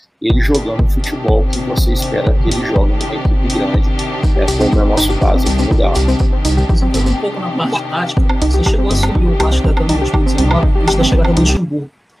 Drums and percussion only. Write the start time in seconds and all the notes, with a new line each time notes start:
0.30 kick
0.55 open hi-hat
0.79 kick
1.04 open hi-hat
1.28 kick
1.53 open hi-hat
1.78 kick
2.02 open hi-hat
2.27 kick
2.51 open hi-hat
2.76 kick
3.01 open hi-hat
3.25 kick
3.50 open hi-hat
3.74 kick
3.99 open hi-hat
4.24 kick, maracas
4.48 open hi-hat, maracas
4.60 maracas
4.72 kick, maracas
4.97 open hi-hat, maracas
5.10 maracas
5.22 kick, maracas
5.46 open hi-hat, maracas
5.59 maracas
5.71 kick, maracas
5.95 open hi-hat, maracas
6.08 maracas
6.19 kick, maracas
6.45 open hi-hat, maracas
6.58 maracas
6.69 kick, maracas
6.94 open hi-hat, maracas
7.06 maracas
8.17 kick
8.29 low woodblock
8.42 open hi-hat
8.66 kick, low woodblock
8.91 open hi-hat
9.03 low woodblock
9.15 kick
9.40 open hi-hat, low woodblock
9.64 kick
9.77 low woodblock
9.89 open hi-hat
10.14 kick, low woodblock
10.38 open hi-hat
10.51 low woodblock
10.63 kick
10.88 open hi-hat, low woodblock
11.12 kick
11.25 low woodblock
11.37 open hi-hat
11.49 open hi-hat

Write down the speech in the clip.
ele jogando futebol que você espera que ele jogue numa equipe grande, né, como é o nosso caso aqui no Galo. Entrando um pouco na parte tática, você chegou a assumir o Vasco da Gama em 2019, antes da chegada do Luxemburgo.